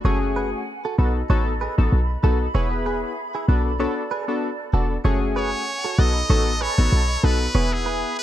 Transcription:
0.05 F#1 A3 C#4 F#4 G#4 A4 C#5 F#5 G#5
0.36 G#4 B4
0.85 F#4 A4
0.98 B1 B3 D#4 F#4 A4 B4 D#5 B5
1.30 A1 B3 D#4 F#4 A4 C#5
1.61 G#4 B4
1.78 A1 B3 D#4 F#4 A4
1.92 B1
2.23 B1 B3 D#4 F#4 A4
2.54 E1 B3 E4 G#4 B4 C#5 E5
2.86 G#4 B4
3.35 E4 G#4
3.48 B1 B3 D4 F#4 A4 B4 D5
3.79 B3 D4 F#4 A4 C#5
4.11 G#4 B4
4.28 B3 D4 F#4 A4
4.73 E1 B3 D4 F#4 A4
5.04 F#1 A3 C#4 F#4 G#4 A4 C#5 F#5 G#5
5.36 G#4 B4 C#5
5.84 F#4 A4
5.98 B1 B3 D#4 F#4 A4 B4 D#5 B5
6.29 A1 B3 D#4 F#4 A4 C#5
6.61 G#4 B4 C#5
6.78 A1 B3 D#4 F#4 A4
6.92 B1
7.23 B1 B3 D#4 F#4 A4 B4
7.54 E1 B3 E4 G#4 B4 C#5 E5 B5
7.73 G#4
7.86 G#4 B4
8.18 B4

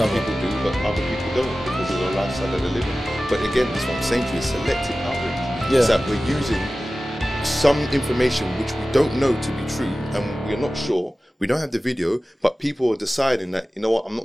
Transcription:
0.03 C2 C3 G3 D5, snare, ride
0.07 C4
0.27 C2, ride
0.50 C2, ride
0.73 E1 C5, kick, ride
0.96 F1 F2 C3 F3, kick, ride
1.18 F1, ride
1.41 F1, ride
1.64 B1 E5, ride
1.88 C2 C3 G3 C4, snare, ride
2.12 C2, ride
2.35 C2, ride
2.58 A1, kick, ride
2.81 D1 D2 A2 D3, kick, ride
3.06 D1 C5, ride
3.19 D5
3.29 D1, ride
3.52 B1, ride
3.74 C2 C3 G3 C4 E5, snare, ride
3.97 C2, ride
4.20 C2, ride
4.44 F#1, kick, ride
4.66 F1 F2 C3 F5, kick, ride
4.70 F3
4.89 F1, ride
5.12 F1 F5, ride
5.36 B1, ride
5.59 C2 C3 G3 C4 E5, high tom
5.72 snare
5.82 C2, snare
5.94 mid tom
6.06 C2, snare
6.17 mid tom
6.29 A1, snare
6.40 snare
6.51 D1 D2 A2 A5, kick, snare
6.55 D3
7.20 D1 D2 A2 A5, kick, crash
7.24 D3

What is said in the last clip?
other. some people do, but other people don't because of the lifestyle that they're living. But again, that's what I'm saying to you: is selective outrage. Yeah. Is that we're using some information which we don't know to be true, and we're not sure. We don't have the video, but people are deciding that you know what, I'm not